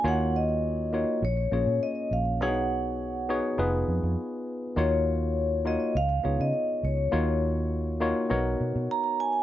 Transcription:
<<
  \new Staff \with { instrumentName = "Vibraphone" } { \time 4/4 \key ees \minor \tempo 4 = 102 ges''8 ees''4. des''4 ees''8 f''8 | fis''2 r2 | des''4. ees''8 f''8. ees''8. des''8~ | des''8 r2 r8 ais''8 gis''8 | }
  \new Staff \with { instrumentName = "Tine electric piano" } { \time 4/4 \key ees \minor <bes ees' f' ges' des''>4. <bes ees' f' ges' des''>8 r8 <bes des' f' aes' des''>4. | <b d' dis' fis' gis' cis''>4. <b dis' fis' gis' cis''>8 <ces' ees' f' aes' ces''>2 | <bes ees' f' ges' des''>4. <bes ees' f' ges' des''>8 r8 <ces' ees' f' aes' des''>4. | <bes ees' f' ges' des''>4. <bes ees' f' ges' des''>8 <b dis' fis' ais' cis''>2 | }
  \new Staff \with { instrumentName = "Fingered electric bass" } { \clef bass \time 4/4 \key ees \minor ees,4.~ ees,16 r16 bes,,8 bes,,16 bes,16 r8 bes,,8 | b,,4.~ b,,16 r16 f,,8 f,16 f,16 r4 | ees,4.~ ees,16 r16 des,8 des,16 des16 r8 des,8 | ees,4.~ ees,16 r16 b,,8 b,16 b,16 r4 | }
>>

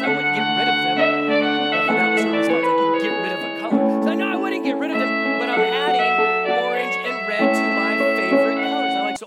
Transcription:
<<
  \new Staff \with { instrumentName = "Fiddle" } { \time 3/4 \key a \major \tempo 4 = 98 fis''8 fis''4 e''8 d''16 fis''8 e''16 | fis''8 e''16 d''16 cis''16 b'8 cis''4 r16 | r2 e''4 | fis''8. e''8. d''8 cis''8 e''8~ |
e''2 fis''4 | }
  \new Staff \with { instrumentName = "Nylon-string guitar" } { \time 3/4 \key a \major << { a'4 fis'8 d'4 d'8 | <a e' a'>4 b'4 gis'8 e'8 | <a cis' e' cis''>4 e'8 cis'4 cis'8 | a'8 fis'8 a'8 <fis' a'>4. |
<a cis' e' cis''>8 e'8 cis''8 <cis' e' cis''>4. | } \\ { d8 a4. a4 | e8 a8 e8 gis4. | a,8 a4. a4 | fis2. |
a,2. | } >> }
>>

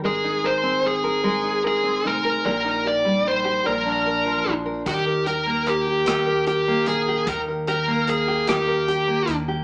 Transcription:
<<
  \new Staff \with { instrumentName = "Lead electric guitar" } { \time 6/8 \key ees \major \tempo 4. = 50 aes'8 c''8 aes'4 aes'8 bes'8 | bes'8 d''8 c''8 bes'4 r8 | g'8 bes'8 g'4 g'8 aes'8 | bes'8 bes'8 aes'8 g'4 r8 | }
  \new Staff \with { instrumentName = "Nylon-string guitar" } { \time 6/8 \key ees \major <aes bes'>16 ees'16 bes'16 c'16 ees'16 bes'16 <aes bes'>16 ees'16 bes'16 c'16 ees'16 bes'16 | <bes, g'>16 ees'16 g'16 g16 ees'16 g'16 <bes, bes'>16 d'16 bes'16 f16 d'16 bes'16 | <ees g'>16 bes'16 g'16 bes16 bes'16 g'16 <ees g'>16 bes'16 g'16 bes16 bes'16 g'16 | <ees g'>16 bes'16 g'16 bes16 bes'16 g'16 <ees g'>16 bes'16 g'16 bes16 bes'16 g'16 | }
  \new Staff \with { instrumentName = "Upright bass" } { \clef bass \time 6/8 \key ees \major aes,,2~ aes,,8 f,,8 | bes,,4. bes,,4 bes,,8 | ees,2~ ees,8 bes,,8 | ees,2~ ees,8 ees,8 | }
  \new DrumStaff \with { instrumentName = "Drums" } \drummode { \time 6/8 r4. r4. | r4. r4. | <hh bd>8 hh8 hh8 <hh ss>8 hh8 hh8 | <hh bd>8 hh8 hh8 <hh ss>8 hh8 hh8 | }
>>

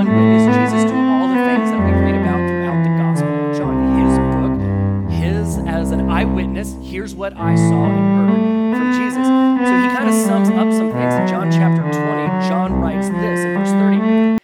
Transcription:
\new Staff \with { instrumentName = "Cello" } { \clef bass \time 4/4 \key c \major \tempo 4 = 68 <a, a>8 b16 a16 c'8 b16 a16 <f, g>8 f8 e8 d8 | <c, c>4 g,8 e,8 c,4. r8 | \key a \minor <a, e>8 g8 a8 b8 c'8 b8 a16 g16 a8 | b,16 fis16 e8 d8 fis8 c,16 g16 f8 g8 a8 | }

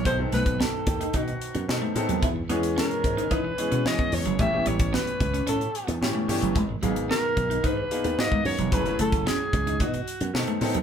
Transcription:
<<
  \new Staff \with { instrumentName = "Alto saxophone" } { \time 4/4 \key b \major \tempo 4 = 111 c''8 b'8 a'4 fis'4 r4 | r4 ais'4 b'4 dis''8 cis''8 | e''8 cis''8 b'4 a'4 r4 | r4 ais'4 b'4 dis''8 cis''8 |
b'8 a'8 gis'4 fis'4 r4 | }
  \new Staff \with { instrumentName = "Clean electric guitar" } { \time 4/4 \key b \major b16 r16 a16 r16 b16 r8 dis'16 dis'16 r8 b16 r16 a16 r16 fis16 | e'16 r16 b16 r16 cis'16 r8 dis'16 dis'16 r8 cis'16 r16 b16 r16 fis16 | a16 r16 g16 r16 b16 r8 cis'16 cis'16 r8 b16 r16 a16 r16 fis16 | gis16 r16 fis16 r16 b16 r8 dis'16 dis'16 r8 b16 r16 gis16 r16 fis16 |
fis16 r16 a16 r16 cis'16 r8 dis'16 dis'16 r8 b16 r16 a16 r16 fis16 | }
  \new Staff \with { instrumentName = "Grand piano" } { \time 4/4 \key b \major <fis b c' dis' a'>16 <fis b c' dis' a'>4~ <fis b c' dis' a'>16 r4. <fis b c' dis' a'>16 r16 <fis b c' dis' a'>8 | r8 <e gis b cis' gis'>4~ <e gis b cis' gis'>16 r8. <e gis b cis' gis'>16 r16 <e gis b cis' gis'>8. r16 | <e a b cis' g'>16 <e a b cis' g'>4~ <e a b cis' g'>16 r4. <e a b cis' g'>16 r16 <e a b cis' g'>8 | r8 <fis ais b dis' gis'>4~ <fis ais b dis' gis'>16 r8. <fis ais b dis' gis'>16 r16 <fis ais b dis' fis'>8. r16 |
<fis a cis' e' gis'>16 <fis a cis' e' fis' gis'>4~ <fis a cis' e' fis' gis'>16 r4. <fis b c' dis' a'>16 r16 <fis b c' dis' a'>8 | }
  \new Staff \with { instrumentName = "Slap bass" } { \clef bass \time 4/4 \key b \major b,,8 b,,8. r16 dis,8 b,8 r16 fis,16 b,16 r16 a,16 dis,16 | e,8 e,8. r16 gis,8 e8 r16 b,16 e16 r16 e,16 fis,,16 | a,,8 a,,8. r16 cis,8 a,8 r16 e,16 a,16 r16 g,16 fis,,16 | gis,,8 gis,,8. r16 b,,8 gis,8 r16 dis,16 gis,16 r16 fis,16 e,,16 |
fis,,8 fis,,8. r16 cis,8 b,8 r16 fis,16 b,16 r16 a,16 dis,16 | }
  \new DrumStaff \with { instrumentName = "Drums" } \drummode { \time 4/4 <hh bd>8 <hh sn>16 <hh bd>16 sn8 <hh bd>16 hh16 <hh bd>16 hh16 hh16 hh16 sn8 hh16 hh16 | <hh bd>8 hh16 hh16 sn16 hh16 <hh bd>16 hh16 <hh bd>8 hh16 hh16 sn16 <hh bd>16 hho16 hh16 | <hh bd>8 hh16 <hh bd>16 sn16 hh16 <hh bd>16 hh16 hh16 hh16 hh16 hh16 sn8 hho16 hh16 | <hh bd>8 hh16 hh16 sn8 <hh bd>16 hh16 <hh bd>8 hh16 hh16 sn16 bd16 hho16 hh16 |
<hh bd>16 hh16 hh16 <hh bd>16 sn8 <hh bd>16 hh16 <hh bd>16 hh16 hh16 hh16 sn16 hh16 hho16 hh16 | }
>>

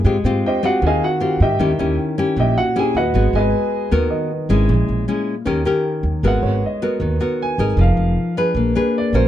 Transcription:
<<
  \new Staff \with { instrumentName = "Grand piano" } { \time 4/4 \key gis \minor \tempo 4 = 155 r4 <g' bis' dis'' g''>8 <fis' fis''>8 <gis' dis'' eis'' gis''>8 <fis' fis''>4 <g' dis'' e'' g''>8~ | <g' dis'' e'' g''>4 r4 <g' dis'' e'' g''>8 <fis' fis''>8 <gis' gis''>8 <fis' b' dis'' fis''>8~ | <fis' b' dis'' fis''>8 <gis' b' dis'' gis''>4. r2 | r1 |
fis''4 dis''4. r8 gis''4 | f''4. r4. d''8 bis'8 | }
  \new Staff \with { instrumentName = "Grand piano" } { \time 4/4 \key gis \minor r1 | r1 | r2 r8 dis''4.~ | dis''8 r2. r8 |
r8 cis''2 r4. | r1 | }
  \new Staff \with { instrumentName = "Nylon-string guitar" } { \time 4/4 \key gis \minor << { <bis eis' g'>8 <bis eis' g'>4 <bis eis' g'>4. <bis eis' g'>8 r8 | <cis' e' g'>8 <cis' e' g'>4 <cis' e' g'>4. <cis' e' g'>8 r8 | <b fis'>2 <b fis' ais'>4 r8 <gis cis' e'>8~ | <gis cis' e'>4 <gis cis' e'>8 r8 <cis' g' ais'>8 <cis' g' ais'>4. |
<b fis' ais'>4 r8 <b fis' ais'>4 <b fis' ais'>4 <dis' gis' ais'>8~ | <dis' gis' ais'>4. <d' aes' b'>4 <d' gis' b'>4 <cis' fis' ais'>8 | } \\ { gis2 dis2 | dis2 ais,2 | gis2 dis2 | ais,2 dis2 |
gis2 dis2 | f2 ais2 | } >> }
  \new Staff \with { instrumentName = "Upright bass" } { \clef bass \time 4/4 \key gis \minor gis,8 gis,8 r4 dis,8 r4 gis,8 | dis,8 dis,8 r4 ais,,8 r4 dis,8 | gis,,8 gis,,8 r4 dis,8 r4 gis,,8 | ais,,8 ais,,8 r4 dis,8 r4 dis,8 |
gis,,8 gis,,8 r4 dis,8 r4 gis,,8 | f,,8 f,,8 r4 ais,,8 r4 ais,,8 | }
>>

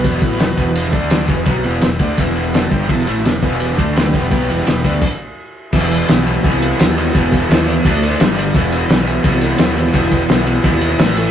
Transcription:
<<
  \new Staff \with { instrumentName = "Transistor combo organ" } { \time 4/4 \key e \minor \tempo 4 = 170 <e' b' g''>4 <e' b' g''>4 <e' g' b'>8 <d' a' d''>4 <e' g' b'>8~ | <e' g' b'>4 <e' g' b'>4 <e' g' b'>4 <e' g' d''>4 | <e' g' b'>4 <e' g' b'>4 <e' g' b'>8 <d' a' d''>4 <e' g' b'>8~ | <e' g' b'>4 <e' g' b'>4 r2 |
<e' g' b'>4 <e' g' b'>4 <e' g' b'>4 <e' g' b'>4 | <e' g' b'>4 <e' g' b'>4 <d' a' d''>4 <d' g' d''>4 | <g' b' e''>4 <g' b' e''>4 <g' b' e''>4 <g' b' e''>4 | <g' b' g''>4 <g' b' e''>4 <g' b' e''>4 <e' a' e''>4 | }
  \new Staff \with { instrumentName = "Transistor combo organ" } { \time 4/4 \key e \minor <fis b>2 r2 | r4. d''8 e''8 b'8 a'8 g'8 | a'8 e'8 d'8 b8 d'8 a8 <g b>4~ | <g b>2 r2 |
r1 | r1 | r1 | r1 | }
  \new Staff \with { instrumentName = "Overdriven electric guitar" } { \clef bass \time 4/4 \key e \minor <e, b, e>8 <a, e a>8 <e, b,>8 <e, b, e>4 <d a d'>4 <e, b, e>8 | <b, fis b>8 <e, b, e>8 <e, b,>8 <d a d'>8 <e, b, e>4. <g, d g>8 | <e, b, e>8 <a, e a>8 <e, b,>8 <e, b, e>4 <d a d'>4 <e, b, e>8 | <b, fis b>8 <e, b, e>8 <e, b,>8 <d a d'>8 r2 |
<e, b, e>4 <e, b, e>8 <e, b, e>8 <e, b, e>4 <e, b, e>8 <e, b, e>8 | <e, b, e>4 <e, b, e>8 <e, b, e>8 <d a d'>4 <g, d g>8 <g, d g>8 | <e, b, e>4 <e, b, e>8 <e, b, e>8 <e, b, e>4 <e, b, e>8 <e, b, e>8 | <e, b, e>4 <e, b, e>8 <e, b, e>8 <e, b, e>4 <a, e a>8 <a, e a>8 | }
  \new Staff \with { instrumentName = "Fingered electric bass" } { \clef bass \time 4/4 \key e \minor e,,8 a,,8 e,,8 e,,4 d,4 e,,8 | b,,8 e,,8 e,,8 d,8 e,,4. g,,8 | e,,8 a,,8 e,,8 e,,4 d,4 e,,8 | b,,8 e,,8 e,,8 d,8 r2 |
e,,4 b,,4 c,4 dis,4 | e,,4 dis,4 d,4 g,,4 | e,,4 b,,4 c,4 dis,4 | e,,4 b,,4 dis,4 a,,4 | }
  \new DrumStaff \with { instrumentName = "Drums" } \drummode { \time 4/4 <bd cymr>8 <bd cymr>8 <cymr sn>8 <bd cymr>8 cymr16 sn16 <bd cymr>8 <cymr sn>8 <bd cymr>8 | <bd cymr>8 cymr8 <cymr sn>8 <bd cymr>8 <bd cymr>16 sn16 cymr8 <cymr sn>8 <bd cymr>8 | <bd cymr>8 cymr16 sn16 <cymr sn>8 <bd cymr>8 cymr16 sn16 <bd cymr>8 <cymr sn>8 <bd cymr>8 | <bd cymr>8 cymr16 sn16 <cymr sn>8 <bd cymr>8 <cymc bd>4 r4 |
<cymc bd>16 sn16 cymr8 <cymr sn>8 cymr8 <bd cymr>8 cymr8 <cymr sn>8 cymr8 | <bd cymr>8 <bd cymr>8 <cymr sn>8 cymr8 <bd cymr>8 cymr8 <cymr sn>8 cymr8 | <bd cymr>8 cymr8 <cymr sn>8 cymr8 <bd cymr>8 cymr8 <cymr sn>8 cymr8 | <bd cymr>16 sn16 <bd cymr>8 <cymr sn>8 cymr8 <bd cymr>8 cymr8 <cymr sn>8 cymr8 | }
>>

